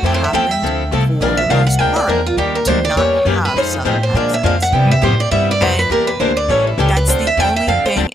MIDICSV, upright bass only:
0, 0, Header, 1, 3, 480
1, 0, Start_track
1, 0, Tempo, 293542
1, 69, Time_signature, 4, 2, 24, 8
1, 13198, End_track
2, 0, Start_track
2, 0, Title_t, "Upright bass"
2, 0, Program_c, 0, 32
2, 36, Note_on_c, 0, 41, 84
2, 516, Note_off_c, 0, 41, 0
2, 533, Note_on_c, 0, 40, 87
2, 1005, Note_off_c, 0, 40, 0
2, 1014, Note_on_c, 0, 38, 85
2, 1485, Note_off_c, 0, 38, 0
2, 1492, Note_on_c, 0, 36, 91
2, 1955, Note_off_c, 0, 36, 0
2, 1965, Note_on_c, 0, 34, 83
2, 2432, Note_off_c, 0, 34, 0
2, 2442, Note_on_c, 0, 36, 87
2, 2910, Note_off_c, 0, 36, 0
2, 2920, Note_on_c, 0, 38, 74
2, 3386, Note_off_c, 0, 38, 0
2, 3396, Note_on_c, 0, 40, 86
2, 3857, Note_off_c, 0, 40, 0
2, 3867, Note_on_c, 0, 39, 78
2, 4336, Note_off_c, 0, 39, 0
2, 4345, Note_on_c, 0, 38, 85
2, 4823, Note_off_c, 0, 38, 0
2, 4833, Note_on_c, 0, 40, 80
2, 5305, Note_off_c, 0, 40, 0
2, 5315, Note_on_c, 0, 42, 87
2, 5779, Note_off_c, 0, 42, 0
2, 5788, Note_on_c, 0, 41, 84
2, 6269, Note_off_c, 0, 41, 0
2, 6278, Note_on_c, 0, 45, 91
2, 6754, Note_off_c, 0, 45, 0
2, 6765, Note_on_c, 0, 46, 84
2, 7238, Note_off_c, 0, 46, 0
2, 7249, Note_on_c, 0, 41, 92
2, 7707, Note_off_c, 0, 41, 0
2, 7717, Note_on_c, 0, 48, 90
2, 8194, Note_off_c, 0, 48, 0
2, 8216, Note_on_c, 0, 45, 88
2, 8676, Note_off_c, 0, 45, 0
2, 8686, Note_on_c, 0, 43, 83
2, 9159, Note_off_c, 0, 43, 0
2, 9172, Note_on_c, 0, 41, 101
2, 9628, Note_off_c, 0, 41, 0
2, 9637, Note_on_c, 0, 40, 88
2, 10115, Note_off_c, 0, 40, 0
2, 10133, Note_on_c, 0, 38, 94
2, 10588, Note_off_c, 0, 38, 0
2, 10598, Note_on_c, 0, 33, 90
2, 11069, Note_off_c, 0, 33, 0
2, 11078, Note_on_c, 0, 37, 100
2, 11556, Note_off_c, 0, 37, 0
2, 11565, Note_on_c, 0, 38, 78
2, 12034, Note_off_c, 0, 38, 0
2, 12044, Note_on_c, 0, 40, 82
2, 12520, Note_off_c, 0, 40, 0
2, 12535, Note_on_c, 0, 41, 69
2, 12802, Note_off_c, 0, 41, 0
2, 13011, Note_on_c, 0, 38, 87
2, 13198, Note_off_c, 0, 38, 0
2, 13198, End_track
3, 0, Start_track
3, 0, Title_t, "Muted upright bass strokes"
3, 12817, Note_on_c, 9, 29, 39
3, 12981, Note_off_c, 9, 29, 0
3, 13198, End_track
0, 0, End_of_file